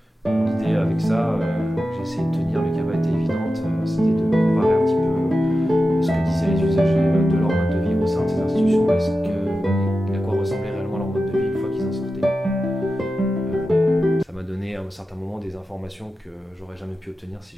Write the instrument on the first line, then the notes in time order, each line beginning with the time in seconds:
nylon-string guitar
0.25 A2 D5
0.45 C4
0.65 E3
0.84 E4
1.03 A3
1.22 C4
1.41 E3 C5
1.59 E4
1.77 B2 B4
1.98 D4
2.17 E3
2.36 E4
2.55 B3 G#4
2.75 D4
2.93 E3
3.13 E4
3.29 A2 C5
3.45 C4
3.63 E3
3.82 E4
3.98 A3
4.15 C4
4.32 E3 B4
4.48 E4
4.62 C3 A4
4.81 C4
4.97 E3
5.16 C4
5.31 E3 E4
5.50 C4
5.69 E3 A4
5.90 C4
6.08 E2 E5
6.27 C4
6.45 G3
6.62 G4
6.78 E3 D5
6.96 C4
7.13 G3
7.31 G4
7.49 F2 C5
7.69 D4
7.86 A3
8.01 A4
8.19 C3
8.37 D4
8.55 A3
8.73 A4
8.88 F2 D5
9.07 D4
9.25 G#3
9.46 G#4
9.64 G2 B4
9.87 F4
10.08 G3
10.32 G4
10.51 C3 C5
10.73 E4
10.93 G3
11.15 G4
11.33 C4 G4
11.55 E4
11.79 G3
12.03 G4
12.23 C3 D5
12.44 G3
12.63 E4
12.82 G4
12.99 C5
13.18 G3
13.36 E4
13.53 G4
13.69 E3 A4
13.87 C4
14.03 E4 G4